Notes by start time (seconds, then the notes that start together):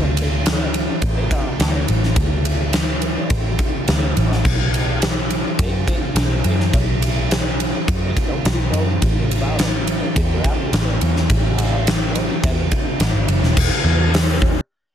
Already playing: D2
0.17 ride
0.46 snare, ride
0.74 ride
1.02 A1, kick, ride
1.31 kick, ride
1.59 D2, snare, ride
1.88 A1, ride
2.03 snare
2.16 D2, kick, ride
2.45 ride
2.73 snare, ride
3.02 ride
3.30 A1, kick, ride
3.59 kick, ride
3.88 D2, snare, ride
4.17 A1, ride
4.32 snare
4.45 B1, kick, crash
4.74 ride
5.02 snare, ride
5.30 ride
5.59 F#2, kick, ride
5.88 kick, ride
6.15 B1, snare, ride
6.44 F#2, ride
6.60 snare
6.73 B1, kick, ride
7.02 ride
7.31 snare, ride
7.60 ride
7.88 F#2, kick, ride
8.17 kick, ride
8.45 B1, snare, ride
8.72 F#2, ride
9.02 A1, kick, ride
9.31 ride
9.59 snare, ride
9.87 ride
10.16 E2, kick, ride
10.44 kick, ride
10.73 A1, snare, ride
11.01 E2, ride
11.16 snare
11.30 A1, kick, ride
11.58 ride
11.87 snare, ride
12.15 ride
12.44 E2, kick, ride
12.71 kick, ride
13.00 A1, snare, ride
13.14 G#1
13.27 F#1, ride
13.42 E1, snare
13.57 E1, kick, crash
13.84 E2
14.14 snare, open hi-hat
14.42 kick